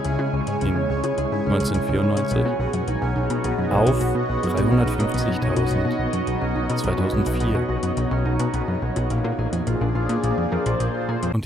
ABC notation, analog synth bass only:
X:1
M:4/4
L:1/16
Q:1/4=106
K:B
V:1 name="Analog synth bass" clef=bass
C,, C, C,, G,, C,, C, C,, C, C,, G,, C,, C,, C,, C,, G,, C, | B,,, B,, B,,, F,, B,,, B,,, B,,, B,, B,,, F,, B,,, B,,, B,,, B,, B,,, F,, | B,,, B,,, B,,, B,, B,,, F,, B,,, B,,, B,,, B,, B,,, F,, B,,, B,,, B,,, B,, | B,,, F,, B,,, B,,, B,,, B,, B,,, F,, B,,, B,,, B,,, B,, B,,, F,, B,,, B,,, |
A,,, A,, A,,, ^E,, A,,, A,,, A,,, A,, A,,, E,, E,, A,,, A,,, z A,, E,, |]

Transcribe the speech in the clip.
in 1994 auf 350.000 2004. Und